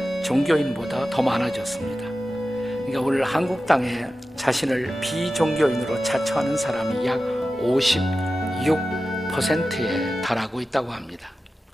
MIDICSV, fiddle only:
0, 0, Header, 1, 2, 480
1, 0, Start_track
1, 0, Tempo, 986842
1, 872, Time_signature, 3, 2, 24, 8
1, 1360, Tempo, 1022147
1, 3760, Tempo, 988468
1, 4902, End_track
2, 0, Start_track
2, 0, Title_t, "Fiddle"
2, 0, Program_c, 0, 110
2, 0, Note_on_c, 0, 73, 83
2, 154, Note_off_c, 0, 73, 0
2, 157, Note_on_c, 0, 74, 79
2, 378, Note_off_c, 0, 74, 0
2, 402, Note_on_c, 0, 73, 83
2, 870, Note_on_c, 0, 71, 72
2, 877, Note_off_c, 0, 73, 0
2, 1668, Note_on_c, 0, 73, 50
2, 1675, Note_off_c, 0, 71, 0
2, 1714, Note_on_c, 0, 71, 48
2, 1721, Note_off_c, 0, 73, 0
2, 1754, Note_on_c, 0, 69, 47
2, 1761, Note_off_c, 0, 71, 0
2, 1801, Note_on_c, 0, 71, 47
2, 1808, Note_off_c, 0, 69, 0
2, 1844, Note_off_c, 0, 71, 0
2, 2337, Note_on_c, 0, 74, 86
2, 2805, Note_on_c, 0, 73, 82
2, 2812, Note_off_c, 0, 74, 0
2, 3292, Note_on_c, 0, 71, 84
2, 3299, Note_off_c, 0, 73, 0
2, 3423, Note_on_c, 0, 73, 50
2, 3430, Note_off_c, 0, 71, 0
2, 3435, Note_on_c, 0, 71, 74
2, 3443, Note_off_c, 0, 73, 0
2, 3578, Note_on_c, 0, 69, 54
2, 3585, Note_off_c, 0, 71, 0
2, 3593, Note_on_c, 0, 71, 78
2, 3600, Note_off_c, 0, 69, 0
2, 3762, Note_on_c, 0, 66, 87
2, 3769, Note_off_c, 0, 71, 0
2, 4247, Note_on_c, 0, 69, 84
2, 4254, Note_off_c, 0, 66, 0
2, 4557, Note_on_c, 0, 71, 76
2, 4564, Note_off_c, 0, 69, 0
2, 4609, Note_on_c, 0, 69, 72
2, 4616, Note_off_c, 0, 71, 0
2, 4644, Note_on_c, 0, 67, 68
2, 4651, Note_off_c, 0, 69, 0
2, 4687, Note_on_c, 0, 69, 68
2, 4694, Note_off_c, 0, 67, 0
2, 4695, Note_on_c, 0, 71, 61
2, 4696, Note_off_c, 0, 69, 0
2, 4726, Note_on_c, 0, 69, 93
2, 4733, Note_off_c, 0, 71, 0
2, 4902, Note_off_c, 0, 69, 0
2, 4902, End_track
0, 0, End_of_file